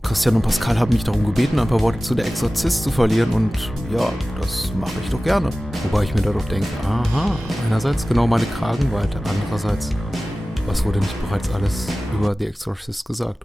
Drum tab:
CC |----------------|----------------|----------------|----------------|
HH |x-x-x-x-x-x-x-x-|x-x-x-x-x-x-x-x-|x-x-x-x-x-x-x-x-|x-x-x-x-x-x-x-x-|
SD |----o-------o---|----o-------o---|----o-------o---|----o-------o---|
BD |o-----o-o-o---o-|o-----o-o-o---o-|o-----o-o-o---o-|o-----o-o-o---o-|

CC |x---------------|----------------|----------------|
HH |----o---o---o---|o---o---o---o---|o---o---o---o---|
SD |----o-------o--o|----o-------o---|----o-------o--o|
BD |o-o-----o-o-----|o-o-----o-o-----|o-o-----o-o-----|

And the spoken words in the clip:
Christian und Pascal haben mich darum gebeten, ein paar Worte zu der Exorzist zu verlieren und ja, das mache ich doch gerne. Wobei ich mir da doch denke, aha, einerseits genau meine Kragenweite, andererseits, was wurde nicht bereits alles über The Exorcist gesagt?